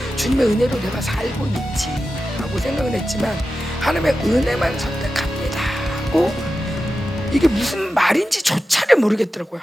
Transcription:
0.00 0.29 C#1 loud
0.00 0.30 C#2 medium
0.00 0.31 G#2 medium
0.00 0.30 C#3 loud
0.00 3.35 C#3 medium
0.00 3.34 G#3 medium
0.00 0.29 C#4 medium
0.00 3.35 E4 medium
0.11 crash medium
0.30 0.51 E1 loud
0.30 0.51 E2 loud
0.30 0.51 B2 loud
0.30 0.51 E3 loud
0.30 3.36 B3 medium
0.30 kick loud
0.30 crash medium
0.52 0.71 C#1 medium
0.52 0.68 C#2 medium
0.52 0.69 G#2 medium
0.52 crash medium
0.71 0.92 B1 loud
0.71 0.92 B2 loud
0.71 0.92 F#3 loud
0.71 0.92 B3 loud
0.71 snare loud
0.71 crash medium
0.92 1.12 C#1 medium
0.92 1.10 C#2 medium
0.92 1.10 G#2 medium
0.92 crash medium
1.12 1.32 C#1 loud
1.12 1.31 C#2 medium
1.12 1.31 G#2 loud
1.12 1.33 C#3 loud
1.12 kick loud
1.12 crash medium
1.32 1.53 C#1 medium
1.32 1.50 C#2 medium
1.32 1.50 G#2 medium
1.32 crash medium
1.53 1.73 C#1 medium
1.53 1.71 C#2 medium
1.53 1.71 G#2 medium
1.53 1.93 F#5 loud
1.53 snare loud
1.53 crash medium
1.73 1.95 E1 loud
1.73 1.94 E2 loud
1.73 1.94 B2 loud
1.73 1.95 E3 loud
1.73 kick loud
1.73 crash medium
1.97 2.16 C#1 medium
1.97 2.13 C#2 medium
1.97 2.13 G#2 medium
1.97 2.28 E5 loud
1.97 kick medium
1.97 crash medium
2.17 2.36 A1 loud
2.17 2.36 A2 medium
2.17 2.37 E3 loud
2.17 2.37 A3 loud
2.17 crash medium
2.29 2.33 D5 medium
2.37 2.56 C#1 medium
2.37 2.53 C#2 medium
2.37 2.53 G#2 medium
2.37 snare loud
2.37 crash medium
2.42 2.58 C#5 loud
2.56 2.77 D#1 medium
2.56 2.77 D#2 loud
2.56 2.77 A#2 loud
2.56 2.77 D#3 loud
2.56 kick loud
2.56 crash medium
2.60 2.80 E5 medium
2.78 2.97 C#1 medium
2.78 2.95 C#2 medium
2.78 2.95 G#2 medium
2.78 3.00 F#5 loud
2.78 kick medium
2.78 crash medium
2.98 3.17 C#1 medium
2.98 3.15 C#2 medium
2.98 3.15 G#2 medium
2.98 3.38 E5 medium
2.98 crash medium
3.19 3.38 C#1 loud
3.19 3.38 C#2 medium
3.19 3.39 G#2 medium
3.19 3.40 C#3 loud
3.19 snare loud
3.19 crash medium
3.39 4.17 D#1 medium
3.39 4.20 D#2 medium
3.39 4.21 A#2 loud
3.39 4.21 D#3 loud
3.39 4.22 D#3 medium
3.39 4.22 A#3 medium
3.39 4.22 F4 medium
3.39 4.22 D#5 medium
3.39 kick loud
3.39 crash medium
3.60 crash medium
3.81 crash medium
4.01 high tom medium
4.20 4.40 C#1 loud
4.20 4.40 C#2 medium
4.20 4.41 G#2 loud
4.20 4.42 C#3 medium
4.20 4.42 C#3 loud
4.20 4.40 G#3 medium
4.20 4.40 C#4 medium
4.20 4.41 E4 medium
4.20 4.78 E5 loud
4.20 snare loud
4.33 floor tom loud
4.41 7.37 C#1 loud
4.41 7.41 C#2 medium
4.41 7.44 G#2 loud
4.41 7.37 C#3 medium
4.41 7.36 G#3 medium
4.41 7.36 C#4 medium
4.41 7.37 E4 medium
4.41 7.37 C#5 medium
4.41 kick loud
4.41 crash loud
4.45 7.46 C#3 loud
4.63 kick medium
4.63 crash soft
4.74 crash soft
4.84 kick medium
4.84 crash soft
4.94 crash soft
5.04 kick medium
5.04 crash medium
5.15 crash medium
5.25 kick medium
5.25 crash soft
5.36 crash medium
5.45 kick medium
5.45 crash soft
5.57 crash soft
5.66 kick medium
5.66 crash soft
5.76 crash soft
5.86 kick medium
5.86 crash medium
5.98 crash medium
6.07 kick medium
6.07 crash medium
6.18 crash medium
6.27 snare loud
6.37 snare medium
6.47 high tom medium
6.58 high tom loud
6.68 high tom loud
6.77 mid tom loud
6.88 mid tom loud
6.98 mid tom loud
7.08 mid tom loud
7.18 mid tom loud
7.28 floor tom loud
7.38 7.62 C#2 medium
7.38 floor tom loud
7.44 7.62 C#1 loud
7.44 7.63 G#2 medium
7.44 7.62 C#3 medium
7.44 7.64 C#3 loud
7.44 7.62 G#3 medium
7.44 7.62 C#4 medium
7.44 7.63 E4 medium
7.44 7.61 C#5 medium
7.44 kick loud
7.44 snare medium
7.44 crash loud

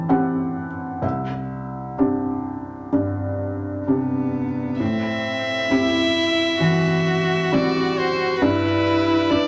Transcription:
0.00 0.65 E3 soft
0.00 0.09 C4 soft
0.00 0.10 E4 soft
0.00 0.10 G4 soft
0.00 1.05 G5 medium
0.00 1.06 A5 medium
0.09 0.99 C4 soft
0.09 0.99 E4 soft
0.09 0.99 G4 soft
0.09 0.99 F#5 soft
1.02 1.95 C2 soft
1.02 4.31 E5 soft
1.98 2.89 C4 soft
1.98 2.89 D4 soft
1.98 2.89 G4 soft
2.93 4.44 G2 soft
3.87 4.77 C3 soft
3.87 4.82 B3 soft
3.87 4.77 D4 soft
3.87 4.77 G4 soft
4.80 5.68 A2 soft
4.80 5.71 C4 medium
4.80 7.55 E5 medium
5.70 6.57 C4 soft
5.70 6.58 E4 soft
5.70 6.60 E4 medium
5.70 6.58 G4 soft
6.60 8.05 E3 soft
6.60 8.43 F#4 medium
7.52 8.38 G3 soft
7.52 8.38 C4 soft
7.52 8.38 E4 soft
7.52 8.00 D5 soft
7.98 8.40 C5 soft
8.41 9.28 G2 medium
8.41 9.48 E4 medium
8.41 9.32 B4 medium
9.31 9.48 D4 soft
9.31 9.48 E4 soft
9.31 9.48 B4 soft
9.31 9.48 D5 medium

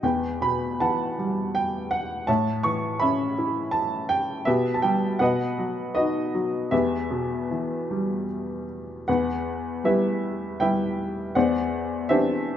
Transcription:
0.03 2.24 E2 soft
0.03 1.15 B4 soft
0.03 0.43 G5 medium
0.41 1.87 B2 soft
0.41 0.81 B5 medium
0.80 2.24 E3 soft
0.80 1.88 F#5 soft
0.80 1.57 A5 medium
1.19 2.25 G3 soft
1.55 1.89 G5 medium
1.91 2.29 F#5 medium
2.27 4.43 A2 medium
2.27 3.34 C#5 soft
2.27 3.00 E5 soft
2.27 2.65 A5 medium
2.63 4.06 E3 soft
2.63 3.02 C#6 medium
3.00 4.43 C#4 soft
3.00 4.06 E5 medium
3.00 3.69 B5 medium
3.38 4.44 E4 soft
3.71 4.10 A5 medium
4.09 4.47 G5 medium
4.45 5.18 B2 medium
4.45 5.17 G4 soft
4.45 5.16 B4 soft
4.45 4.77 E5 medium
4.74 4.82 A5 soft
4.82 5.19 G3 soft
4.82 5.21 G5 medium
5.19 6.68 B2 medium
5.19 5.94 B4 medium
5.19 5.93 D#5 medium
5.19 5.91 F#5 medium
5.58 6.33 F#3 soft
5.95 6.70 D#4 soft
5.95 6.68 F#4 soft
5.95 6.68 B4 soft
5.95 6.74 D#5 medium
6.34 6.71 F#3 soft
6.71 9.04 E2 medium
6.71 8.26 G4 soft
6.71 8.26 B4 soft
6.71 8.25 E5 medium
7.11 8.64 B2 soft
7.51 9.04 E3 soft
7.91 9.05 G3 soft
9.08 11.32 E2 medium
9.08 9.84 B4 soft
9.08 9.87 F#5 medium
9.84 10.57 G3 soft
9.84 10.58 B3 soft
9.84 10.58 E4 soft
9.84 10.94 G4 soft
9.84 10.60 B4 soft
9.84 10.59 E5 medium
10.60 11.33 G3 soft
10.60 11.33 B3 soft
10.60 11.34 E4 soft
10.60 11.32 B4 soft
10.60 11.31 E5 soft
10.60 11.37 G5 medium
11.35 12.57 E2 medium
11.35 12.09 C5 soft
11.35 12.43 D5 soft
11.35 12.06 F#5 medium
12.09 12.57 E3 soft
12.09 12.57 C4 soft
12.09 12.57 D4 soft
12.09 12.57 G4 soft
12.09 12.57 C5 soft
12.09 12.57 E5 medium

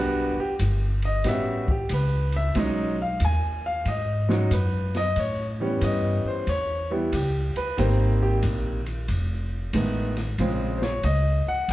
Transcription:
0.00 0.35 B1 medium
0.00 0.33 G3 medium
0.00 0.33 B3 medium
0.00 0.34 D4 medium
0.00 0.34 F#4 medium
0.00 0.38 B4 medium
0.37 0.53 G4 medium
0.37 muted upright bass stroke soft
0.59 1.23 G1 medium
0.59 kick soft
0.59 hi-hat pedal medium
0.59 ride medium
1.02 1.26 D#5 medium
1.02 ride soft
1.24 1.88 A1 medium
1.24 1.64 G3 medium
1.24 1.64 B3 soft
1.24 1.64 C#4 medium
1.24 1.65 F#4 medium
1.24 kick soft
1.24 snare soft
1.24 ride medium
1.28 1.69 E5 medium
1.68 1.91 G4 medium
1.68 kick soft
1.89 2.53 C#2 medium
1.89 kick soft
1.89 hi-hat pedal medium
1.89 ride medium
1.94 2.34 B4 medium
2.32 ride soft
2.36 2.56 E5 medium
2.55 3.19 B1 medium
2.55 2.94 F#3 medium
2.55 2.95 G#3 medium
2.55 2.95 C#4 medium
2.55 2.96 D#4 medium
2.55 2.99 D#5 medium
2.55 kick soft
2.55 ride medium
3.02 3.22 F5 medium
3.20 3.84 D#2 medium
3.20 kick soft
3.20 hi-hat pedal soft
3.20 ride medium
3.25 3.65 G#5 medium
3.66 3.87 F5 medium
3.85 4.49 G#2 medium
3.85 4.29 D#5 medium
3.85 kick soft
3.85 ride medium
4.29 4.49 F#3 medium
4.29 4.49 G#3 medium
4.29 4.50 C#4 medium
4.29 4.50 D#4 medium
4.29 4.52 F#4 medium
4.29 snare soft
4.51 5.14 F#2 medium
4.51 4.94 B4 medium
4.51 kick soft
4.51 hi-hat pedal medium
4.51 ride medium
4.94 5.17 D#5 loud
4.94 snare soft
4.94 ride soft
5.16 5.80 A2 medium
5.16 5.44 C#5 medium
5.16 kick soft
5.16 ride medium
5.60 6.43 E3 medium
5.60 6.43 G3 medium
5.60 6.44 B3 medium
5.60 6.44 C#4 medium
5.81 6.22 G2 medium
5.81 6.25 D#5 medium
5.81 kick soft
5.81 hi-hat pedal soft
5.81 ride medium
6.25 6.48 C5 medium
6.25 muted upright bass stroke soft
6.47 7.10 E2 medium
6.47 6.90 C#5 medium
6.47 kick soft
6.47 ride medium
6.90 7.10 E3 medium
6.90 7.11 G3 medium
6.90 7.11 B3 medium
6.90 7.13 E4 medium
7.12 7.53 C#2 medium
7.12 7.55 G4 medium
7.12 kick soft
7.12 hi-hat pedal medium
7.12 ride medium
7.56 7.78 B4 medium
7.56 muted upright bass stroke soft
7.56 ride soft
7.77 8.41 G#1 medium
7.77 8.77 D#3 medium
7.77 8.78 G3 medium
7.77 8.78 A#3 medium
7.77 8.78 C4 medium
7.77 8.21 C5 medium
7.77 kick soft
7.77 ride medium
8.23 8.35 G4 medium
8.43 9.06 A#1 medium
8.43 kick soft
8.43 hi-hat pedal soft
8.43 ride medium
8.86 ride soft
9.08 9.71 F1 medium
9.08 kick soft
9.08 ride medium
9.73 10.37 A1 medium
9.73 10.12 D#3 medium
9.73 10.13 G#3 medium
9.73 10.13 A3 medium
9.73 10.13 B3 medium
9.73 kick soft
9.73 hi-hat pedal medium
9.73 ride medium
10.16 snare soft
10.16 ride soft
10.38 11.02 A#1 medium
10.38 10.78 C#3 medium
10.38 10.78 F3 medium
10.38 10.79 G#3 medium
10.38 10.79 C4 medium
10.38 kick soft
10.38 ride medium
10.78 10.81 C5 medium
10.78 snare soft
10.83 11.04 C#5 medium
11.03 11.44 C#2 medium
11.03 11.46 D#5 medium
11.03 kick soft
11.03 hi-hat pedal soft
11.03 ride medium
11.46 11.69 F#5 medium
11.46 muted upright bass stroke soft
11.68 11.73 D#2 medium
11.68 kick soft
11.68 ride medium

